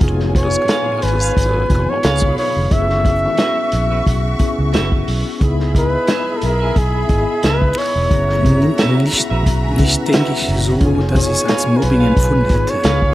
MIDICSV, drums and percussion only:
0, 0, Header, 1, 2, 480
1, 0, Start_track
1, 0, Tempo, 674916
1, 9, Time_signature, 4, 2, 24, 8
1, 9341, End_track
2, 0, Start_track
2, 0, Title_t, "Drums"
2, 6, Note_on_c, 9, 42, 87
2, 8, Note_on_c, 9, 36, 110
2, 78, Note_off_c, 9, 42, 0
2, 79, Note_off_c, 9, 36, 0
2, 141, Note_on_c, 9, 38, 31
2, 212, Note_off_c, 9, 38, 0
2, 248, Note_on_c, 9, 36, 99
2, 254, Note_on_c, 9, 42, 79
2, 319, Note_off_c, 9, 36, 0
2, 325, Note_off_c, 9, 42, 0
2, 484, Note_on_c, 9, 42, 88
2, 491, Note_on_c, 9, 38, 106
2, 555, Note_off_c, 9, 42, 0
2, 562, Note_off_c, 9, 38, 0
2, 727, Note_on_c, 9, 42, 89
2, 798, Note_off_c, 9, 42, 0
2, 973, Note_on_c, 9, 36, 93
2, 978, Note_on_c, 9, 42, 90
2, 1044, Note_off_c, 9, 36, 0
2, 1049, Note_off_c, 9, 42, 0
2, 1207, Note_on_c, 9, 42, 62
2, 1209, Note_on_c, 9, 36, 86
2, 1279, Note_off_c, 9, 42, 0
2, 1280, Note_off_c, 9, 36, 0
2, 1445, Note_on_c, 9, 42, 93
2, 1455, Note_on_c, 9, 38, 116
2, 1516, Note_off_c, 9, 42, 0
2, 1527, Note_off_c, 9, 38, 0
2, 1580, Note_on_c, 9, 36, 96
2, 1651, Note_off_c, 9, 36, 0
2, 1692, Note_on_c, 9, 46, 79
2, 1763, Note_off_c, 9, 46, 0
2, 1929, Note_on_c, 9, 42, 92
2, 1930, Note_on_c, 9, 36, 112
2, 2000, Note_off_c, 9, 42, 0
2, 2001, Note_off_c, 9, 36, 0
2, 2060, Note_on_c, 9, 38, 34
2, 2131, Note_off_c, 9, 38, 0
2, 2168, Note_on_c, 9, 36, 95
2, 2172, Note_on_c, 9, 42, 72
2, 2239, Note_off_c, 9, 36, 0
2, 2243, Note_off_c, 9, 42, 0
2, 2400, Note_on_c, 9, 42, 87
2, 2408, Note_on_c, 9, 38, 107
2, 2471, Note_off_c, 9, 42, 0
2, 2479, Note_off_c, 9, 38, 0
2, 2644, Note_on_c, 9, 42, 85
2, 2715, Note_off_c, 9, 42, 0
2, 2892, Note_on_c, 9, 36, 102
2, 2895, Note_on_c, 9, 42, 82
2, 2963, Note_off_c, 9, 36, 0
2, 2966, Note_off_c, 9, 42, 0
2, 3124, Note_on_c, 9, 42, 64
2, 3128, Note_on_c, 9, 36, 88
2, 3195, Note_off_c, 9, 42, 0
2, 3199, Note_off_c, 9, 36, 0
2, 3368, Note_on_c, 9, 42, 85
2, 3378, Note_on_c, 9, 38, 106
2, 3439, Note_off_c, 9, 42, 0
2, 3449, Note_off_c, 9, 38, 0
2, 3499, Note_on_c, 9, 36, 83
2, 3570, Note_off_c, 9, 36, 0
2, 3612, Note_on_c, 9, 46, 80
2, 3683, Note_off_c, 9, 46, 0
2, 3849, Note_on_c, 9, 36, 105
2, 3849, Note_on_c, 9, 42, 91
2, 3920, Note_off_c, 9, 36, 0
2, 3920, Note_off_c, 9, 42, 0
2, 3981, Note_on_c, 9, 38, 36
2, 4052, Note_off_c, 9, 38, 0
2, 4088, Note_on_c, 9, 36, 85
2, 4095, Note_on_c, 9, 42, 75
2, 4159, Note_off_c, 9, 36, 0
2, 4166, Note_off_c, 9, 42, 0
2, 4320, Note_on_c, 9, 42, 91
2, 4327, Note_on_c, 9, 38, 107
2, 4391, Note_off_c, 9, 42, 0
2, 4398, Note_off_c, 9, 38, 0
2, 4563, Note_on_c, 9, 42, 79
2, 4634, Note_off_c, 9, 42, 0
2, 4809, Note_on_c, 9, 36, 98
2, 4809, Note_on_c, 9, 42, 77
2, 4880, Note_off_c, 9, 36, 0
2, 4880, Note_off_c, 9, 42, 0
2, 5042, Note_on_c, 9, 42, 63
2, 5046, Note_on_c, 9, 36, 86
2, 5113, Note_off_c, 9, 42, 0
2, 5117, Note_off_c, 9, 36, 0
2, 5283, Note_on_c, 9, 42, 97
2, 5294, Note_on_c, 9, 38, 114
2, 5354, Note_off_c, 9, 42, 0
2, 5365, Note_off_c, 9, 38, 0
2, 5418, Note_on_c, 9, 36, 78
2, 5489, Note_off_c, 9, 36, 0
2, 5532, Note_on_c, 9, 46, 79
2, 5603, Note_off_c, 9, 46, 0
2, 5767, Note_on_c, 9, 36, 105
2, 5768, Note_on_c, 9, 42, 89
2, 5838, Note_off_c, 9, 36, 0
2, 5839, Note_off_c, 9, 42, 0
2, 5900, Note_on_c, 9, 38, 34
2, 5971, Note_off_c, 9, 38, 0
2, 6007, Note_on_c, 9, 36, 92
2, 6013, Note_on_c, 9, 42, 73
2, 6078, Note_off_c, 9, 36, 0
2, 6085, Note_off_c, 9, 42, 0
2, 6244, Note_on_c, 9, 42, 96
2, 6251, Note_on_c, 9, 38, 103
2, 6315, Note_off_c, 9, 42, 0
2, 6322, Note_off_c, 9, 38, 0
2, 6481, Note_on_c, 9, 42, 88
2, 6552, Note_off_c, 9, 42, 0
2, 6730, Note_on_c, 9, 36, 90
2, 6731, Note_on_c, 9, 42, 90
2, 6801, Note_off_c, 9, 36, 0
2, 6802, Note_off_c, 9, 42, 0
2, 6958, Note_on_c, 9, 42, 64
2, 6965, Note_on_c, 9, 36, 89
2, 7029, Note_off_c, 9, 42, 0
2, 7036, Note_off_c, 9, 36, 0
2, 7201, Note_on_c, 9, 42, 100
2, 7212, Note_on_c, 9, 38, 112
2, 7272, Note_off_c, 9, 42, 0
2, 7283, Note_off_c, 9, 38, 0
2, 7450, Note_on_c, 9, 46, 78
2, 7521, Note_off_c, 9, 46, 0
2, 7686, Note_on_c, 9, 42, 102
2, 7688, Note_on_c, 9, 36, 105
2, 7757, Note_off_c, 9, 42, 0
2, 7760, Note_off_c, 9, 36, 0
2, 7821, Note_on_c, 9, 38, 31
2, 7892, Note_off_c, 9, 38, 0
2, 7929, Note_on_c, 9, 36, 86
2, 7935, Note_on_c, 9, 42, 67
2, 8000, Note_off_c, 9, 36, 0
2, 8006, Note_off_c, 9, 42, 0
2, 8167, Note_on_c, 9, 42, 90
2, 8174, Note_on_c, 9, 38, 123
2, 8238, Note_off_c, 9, 42, 0
2, 8245, Note_off_c, 9, 38, 0
2, 8407, Note_on_c, 9, 42, 88
2, 8478, Note_off_c, 9, 42, 0
2, 8652, Note_on_c, 9, 36, 93
2, 8654, Note_on_c, 9, 42, 79
2, 8724, Note_off_c, 9, 36, 0
2, 8725, Note_off_c, 9, 42, 0
2, 8885, Note_on_c, 9, 42, 71
2, 8889, Note_on_c, 9, 36, 98
2, 8956, Note_off_c, 9, 42, 0
2, 8960, Note_off_c, 9, 36, 0
2, 9128, Note_on_c, 9, 42, 88
2, 9139, Note_on_c, 9, 38, 110
2, 9199, Note_off_c, 9, 42, 0
2, 9210, Note_off_c, 9, 38, 0
2, 9261, Note_on_c, 9, 36, 84
2, 9333, Note_off_c, 9, 36, 0
2, 9341, End_track
0, 0, End_of_file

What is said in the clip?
du das Gefühl hattest, äh, gemobbt zu werden in irgendeiner Form? Nicht, nicht denke ich so, dass ich es als Mobbing empfunden hätte.